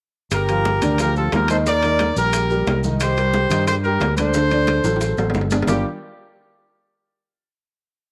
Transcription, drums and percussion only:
0.31 high bongo medium
0.31 high conga soft
0.31 high timbale medium
0.31 maracas medium
0.48 high conga soft
0.48 high timbale medium
0.48 maracas soft
0.65 high bongo medium
0.65 high conga medium
0.65 low timbale medium
0.65 maracas soft
0.82 high conga soft
0.82 low conga medium
0.82 high timbale medium
0.82 maracas medium
0.98 high bongo medium
0.98 high conga soft
0.98 high timbale medium
0.98 maracas medium
1.16 high conga soft
1.16 maracas soft
1.32 high bongo medium
1.32 low bongo medium
1.32 high conga medium
1.32 high timbale medium
1.32 low timbale medium
1.32 maracas soft
1.48 high conga medium
1.48 high timbale medium
1.48 maracas medium
1.66 high bongo medium
1.66 maracas medium
1.83 high bongo soft
1.83 high conga soft
1.83 high timbale medium
1.83 maracas soft
1.99 high bongo medium
1.99 high conga medium
1.99 high timbale medium
1.99 low timbale medium
1.99 maracas soft
2.16 high conga soft
2.16 maracas medium
2.33 high bongo medium
2.33 high conga soft
2.33 high timbale medium
2.33 maracas medium
2.50 high bongo soft
2.50 high conga soft
2.50 maracas soft
2.67 high bongo medium
2.67 low bongo medium
2.67 high conga medium
2.67 high timbale medium
2.67 low timbale medium
2.67 maracas soft
2.84 high bongo soft
2.84 high conga medium
2.84 maracas medium
3.00 high bongo medium
3.00 high conga soft
3.00 high timbale loud
3.00 maracas medium
3.17 high conga soft
3.17 high timbale medium
3.17 maracas soft
3.33 high bongo medium
3.33 high conga medium
3.33 low timbale medium
3.33 maracas soft
3.50 high conga soft
3.50 low conga medium
3.50 high timbale medium
3.50 maracas medium
3.67 high bongo medium
3.67 high conga soft
3.67 high timbale medium
3.67 maracas medium
3.84 high conga soft
3.84 maracas soft
4.00 high bongo medium
4.00 low bongo medium
4.00 high conga medium
4.00 high timbale medium
4.00 low timbale medium
4.00 maracas soft
4.17 high conga medium
4.17 high timbale medium
4.17 maracas medium
4.34 high bongo medium
4.34 maracas medium
4.51 high bongo soft
4.51 high conga soft
4.51 high timbale medium
4.51 maracas soft
4.67 high bongo medium
4.67 high conga medium
4.67 high timbale medium
4.67 low timbale medium
4.67 maracas soft
4.84 high conga soft
4.84 high timbale medium
4.84 maracas medium
4.96 high timbale medium
5.01 high bongo medium
5.01 high conga soft
5.01 maracas medium
5.17 high bongo soft
5.17 high conga soft
5.17 low timbale medium
5.17 maracas soft
5.30 low timbale medium
5.34 high bongo medium
5.34 low bongo medium
5.34 high conga medium
5.34 maracas soft
5.41 low timbale medium
5.51 high bongo soft
5.51 high conga medium
5.51 low timbale medium
5.51 maracas medium
5.62 low timbale loud
5.67 low bongo loud
5.67 low conga medium
5.67 low timbale loud
5.67 maracas medium

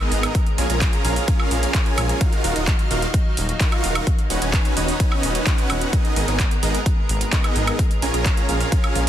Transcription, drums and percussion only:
0.00 closed hi-hat soft
0.00 high woodblock medium
0.12 open hi-hat loud
0.23 closed hi-hat medium
0.23 high woodblock medium
0.35 kick loud
0.35 closed hi-hat medium
0.47 closed hi-hat soft
0.58 open hi-hat loud
0.70 closed hi-hat soft
0.81 kick loud
0.81 clap loud
0.81 closed hi-hat medium
0.93 closed hi-hat soft
1.05 open hi-hat loud
1.16 open hi-hat medium
1.28 kick loud
1.28 closed hi-hat medium
1.40 high woodblock medium
1.51 open hi-hat loud
1.63 closed hi-hat soft
1.74 kick loud
1.74 clap loud
1.74 closed hi-hat medium
1.86 closed hi-hat soft
1.98 open hi-hat loud
1.98 high woodblock medium
2.09 closed hi-hat medium
2.21 kick loud
2.21 closed hi-hat medium
2.33 closed hi-hat soft
2.44 open hi-hat loud
2.56 closed hi-hat medium
2.67 kick loud
2.67 clap loud
2.67 closed hi-hat medium
2.79 closed hi-hat soft
2.91 open hi-hat loud
3.02 closed hi-hat medium
3.14 kick loud
3.14 closed hi-hat medium
3.37 open hi-hat loud
3.49 closed hi-hat soft
3.60 kick loud
3.60 clap loud
3.60 closed hi-hat medium
3.72 closed hi-hat soft
3.72 high woodblock medium
3.84 open hi-hat loud
3.95 closed hi-hat medium
3.95 high woodblock medium
4.07 kick loud
4.07 closed hi-hat medium
4.19 closed hi-hat soft
4.30 open hi-hat loud
4.42 closed hi-hat medium
4.53 kick loud
4.53 clap loud
4.53 closed hi-hat medium
4.65 closed hi-hat soft
4.77 open hi-hat loud
4.88 open hi-hat medium
5.00 kick loud
5.00 closed hi-hat medium
5.12 high woodblock medium
5.23 open hi-hat loud
5.35 closed hi-hat medium
5.46 kick loud
5.46 clap loud
5.46 closed hi-hat medium
5.58 closed hi-hat soft
5.70 open hi-hat loud
5.70 high woodblock medium
5.81 closed hi-hat medium
5.93 kick loud
5.93 closed hi-hat medium
6.05 closed hi-hat soft
6.16 open hi-hat loud
6.28 closed hi-hat medium
6.40 kick loud
6.40 clap loud
6.40 closed hi-hat medium
6.51 closed hi-hat soft
6.63 open hi-hat loud
6.75 closed hi-hat medium
6.86 kick loud
6.86 closed hi-hat medium
7.09 open hi-hat loud
7.21 closed hi-hat medium
7.33 kick loud
7.33 clap loud
7.33 closed hi-hat medium
7.44 closed hi-hat soft
7.44 high woodblock medium
7.56 open hi-hat loud
7.67 closed hi-hat medium
7.67 high woodblock medium
7.79 kick loud
7.79 closed hi-hat medium
7.91 closed hi-hat soft
8.02 open hi-hat loud
8.14 closed hi-hat medium
8.26 kick loud
8.26 clap loud
8.26 closed hi-hat medium
8.37 closed hi-hat soft
8.49 open hi-hat loud
8.60 open hi-hat medium
8.72 kick loud
8.72 closed hi-hat medium
8.84 closed hi-hat soft
8.84 high woodblock medium
8.95 open hi-hat loud

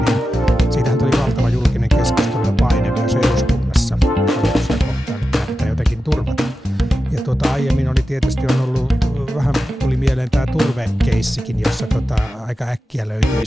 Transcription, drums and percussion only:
0.07 snare loud
0.07 clap medium
0.07 closed hi-hat medium
0.34 closed hi-hat medium
0.48 kick medium
0.48 closed hi-hat medium
0.59 kick loud
0.59 closed hi-hat medium
0.86 closed hi-hat medium
1.12 snare loud
1.12 clap medium
1.12 clap loud
1.12 closed hi-hat loud
1.38 open hi-hat medium
1.65 kick loud
1.65 closed hi-hat medium
1.91 kick loud
1.91 closed hi-hat medium
2.18 snare loud
2.18 clap medium
2.18 closed hi-hat loud
2.44 closed hi-hat medium
2.59 kick medium
2.70 kick loud
2.70 closed hi-hat medium
2.97 closed hi-hat medium
3.23 snare loud
3.23 clap loud
3.23 clap medium
3.23 closed hi-hat loud
3.49 kick medium
3.49 closed hi-hat medium
3.75 kick loud
3.75 closed hi-hat medium
4.01 kick loud
4.01 closed hi-hat medium
4.29 snare medium
4.29 clap medium
4.44 snare medium
4.55 snare loud
4.70 snare loud
4.81 kick loud
4.81 crash medium
5.07 closed hi-hat medium
5.33 snare medium
5.33 clap medium
5.33 closed hi-hat medium
5.59 closed hi-hat medium
5.86 kick loud
5.86 closed hi-hat medium
6.12 kick loud
6.12 closed hi-hat medium
6.38 snare loud
6.38 clap medium
6.38 closed hi-hat medium
6.65 closed hi-hat medium
6.80 kick medium
6.91 kick loud
6.91 closed hi-hat medium
7.17 closed hi-hat medium
7.43 snare loud
7.43 clap medium
7.43 clap loud
7.43 closed hi-hat medium
7.70 kick medium
7.70 closed hi-hat medium
7.96 kick loud
7.96 closed hi-hat medium
8.22 kick loud
8.22 closed hi-hat medium
8.49 snare loud
8.49 clap medium
8.49 closed hi-hat medium
8.76 closed hi-hat medium
8.90 kick medium
9.02 kick loud
9.02 closed hi-hat medium
9.28 closed hi-hat medium
9.55 snare loud
9.55 clap loud
9.55 clap medium
9.55 closed hi-hat medium
9.80 closed hi-hat medium
10.07 kick loud
10.07 closed hi-hat medium
10.33 kick medium
10.33 closed hi-hat medium
10.60 snare loud
10.60 clap medium
10.60 closed hi-hat medium
10.87 closed hi-hat medium
11.01 kick medium
11.12 kick loud
11.12 closed hi-hat medium
11.38 closed hi-hat medium
11.64 snare loud
11.64 clap medium
11.64 closed hi-hat loud
11.91 kick medium
11.91 closed hi-hat medium
12.17 kick medium
12.17 crash medium
13.23 kick loud
13.23 crash loud

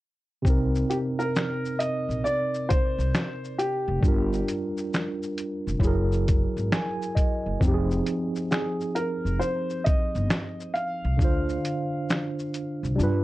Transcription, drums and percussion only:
0.45 kick loud
0.45 shaker medium
0.75 shaker soft
0.91 closed hi-hat medium
0.91 shaker medium
1.20 shaker soft
1.36 finger snap medium
1.36 snare medium
1.36 shaker medium
1.65 shaker soft
1.80 closed hi-hat medium
1.80 shaker soft
2.10 shaker soft
2.26 shaker soft
2.54 shaker soft
2.70 kick medium
2.70 closed hi-hat medium
2.70 shaker soft
3.00 shaker soft
3.15 finger snap medium
3.15 snare loud
3.15 shaker medium
3.45 shaker soft
3.59 closed hi-hat medium
3.59 shaker soft
4.03 kick loud
4.03 shaker medium
4.33 shaker soft
4.49 closed hi-hat medium
4.49 shaker soft
4.77 shaker soft
4.94 finger snap medium
4.94 snare medium
4.94 shaker medium
5.23 shaker soft
5.38 closed hi-hat medium
5.38 shaker soft
5.68 shaker soft
5.80 kick medium
5.80 shaker medium
6.12 shaker soft
6.28 kick medium
6.28 closed hi-hat medium
6.28 shaker soft
6.57 shaker soft
6.72 finger snap medium
6.72 snare loud
6.72 shaker medium
7.02 shaker soft
7.17 kick medium
7.17 closed hi-hat medium
7.17 shaker soft
7.61 kick loud
7.61 shaker medium
7.91 shaker soft
8.06 closed hi-hat medium
8.06 shaker soft
8.35 shaker soft
8.51 finger snap medium
8.51 snare medium
8.51 shaker medium
8.80 shaker soft
8.96 closed hi-hat medium
8.96 shaker soft
9.26 shaker soft
9.41 shaker medium
9.70 shaker soft
9.86 kick medium
9.86 closed hi-hat medium
9.86 shaker soft
10.15 shaker soft
10.30 finger snap medium
10.30 snare loud
10.30 shaker medium
10.60 shaker soft
10.75 closed hi-hat medium
10.75 shaker soft
11.19 kick loud
11.19 shaker medium
11.49 shaker soft
11.65 closed hi-hat medium
11.65 shaker soft
12.10 finger snap medium
12.10 snare medium
12.10 shaker medium
12.39 shaker soft
12.54 closed hi-hat medium
12.54 shaker soft
12.85 shaker soft
13.00 shaker soft

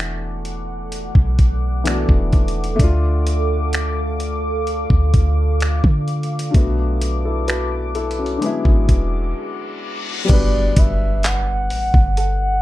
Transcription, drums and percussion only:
0.00 finger snap loud
0.45 closed hi-hat medium
0.92 closed hi-hat medium
1.15 kick medium
1.39 kick medium
1.39 closed hi-hat medium
1.85 finger snap loud
1.85 closed hi-hat medium
2.09 kick loud
2.33 kick medium
2.33 closed hi-hat soft
2.48 closed hi-hat medium
2.64 closed hi-hat medium
2.79 kick loud
2.79 closed hi-hat medium
3.27 closed hi-hat medium
3.73 finger snap loud
3.73 closed hi-hat medium
4.20 closed hi-hat medium
4.67 closed hi-hat medium
4.90 kick medium
5.14 kick medium
5.14 closed hi-hat medium
5.60 finger snap loud
5.60 closed hi-hat medium
5.84 kick loud
6.08 closed hi-hat soft
6.23 closed hi-hat medium
6.39 closed hi-hat medium
6.54 kick loud
6.54 closed hi-hat medium
7.01 closed hi-hat medium
7.48 finger snap loud
7.48 closed hi-hat medium
7.95 closed hi-hat medium
8.11 closed hi-hat soft
8.26 closed hi-hat soft
8.42 closed hi-hat medium
8.65 kick medium
8.89 kick medium
8.89 closed hi-hat medium
10.29 kick loud
10.29 closed hi-hat medium
10.29 crash loud
10.76 kick loud
10.76 closed hi-hat medium
11.23 clap loud
11.23 closed hi-hat medium
11.70 open hi-hat soft
11.94 kick medium
12.17 closed hi-hat medium

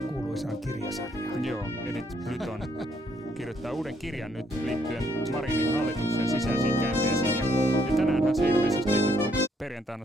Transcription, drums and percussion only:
0.00 snare soft
0.16 concert bass drum medium
0.48 snare soft
0.64 concert bass drum medium
0.96 snare soft
1.13 concert bass drum medium
1.45 snare soft
1.61 concert bass drum medium
1.93 snare soft
2.10 concert bass drum medium
2.42 snare soft
2.58 concert bass drum medium
2.91 snare soft
3.06 concert bass drum medium
3.39 snare soft
3.55 concert bass drum medium
3.55 snare soft
4.03 concert bass drum medium
4.03 snare soft
4.51 concert bass drum medium
4.51 snare medium
4.51 crash soft
4.67 snare medium
4.84 snare medium
4.99 concert bass drum medium
4.99 snare medium
5.31 snare medium
5.47 concert bass drum medium
5.47 snare medium
5.96 concert bass drum medium
5.96 snare medium
6.44 concert bass drum medium
6.44 snare medium
6.60 snare medium
6.76 snare medium
6.92 concert bass drum medium
6.92 snare medium
7.24 snare medium
7.41 concert bass drum medium
7.41 snare medium
7.89 concert bass drum medium
7.89 snare medium
8.37 concert bass drum medium
8.37 snare medium
8.37 crash soft
8.53 snare medium
8.69 snare medium
8.85 concert bass drum medium
8.85 snare medium
9.18 snare medium
9.33 concert bass drum medium
9.33 snare medium

